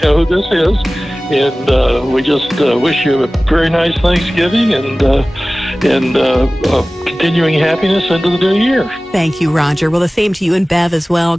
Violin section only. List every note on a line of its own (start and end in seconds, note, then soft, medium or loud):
0.03 0.10 F#5 medium
0.14 0.20 B4 medium
0.24 0.31 B4 medium
0.35 0.41 B4 medium
0.45 0.51 F#5 medium
0.55 0.61 B4 medium
0.65 0.72 B4 medium
0.76 0.82 F#5 medium
0.86 0.93 B4 medium
0.97 1.03 B4 medium
1.07 1.61 F#5 loud
1.69 1.75 F#5 medium
1.80 1.86 B4 medium
1.89 1.96 B4 medium
2.00 2.06 B4 medium
2.10 2.17 F#5 medium
2.21 2.27 B4 medium
2.31 2.37 B4 medium
2.42 2.48 F#5 medium
2.51 2.58 B4 medium
2.62 2.68 B4 medium
2.72 3.26 F#5 loud
3.34 3.41 D#5 medium
3.45 3.51 G#4 medium
3.55 3.62 G#4 medium
3.66 3.72 G#4 medium
3.76 3.82 D#5 medium
3.87 3.92 G#4 medium
3.96 4.03 G#4 medium
4.07 4.13 C#5 medium
4.17 4.24 G#4 medium
4.28 4.34 G#4 medium
4.38 4.92 D#5 loud
5.00 5.06 D#5 medium
5.11 5.17 G#4 medium
5.20 5.27 G#4 medium
5.31 5.37 G#4 medium
5.41 5.48 D#5 medium
5.52 5.58 G#4 medium
5.62 5.68 G#4 medium
5.73 5.79 B4 medium
5.82 5.89 G#4 medium
5.93 5.99 G#4 medium
6.03 6.57 G#4 loud
6.65 9.92 F#4 loud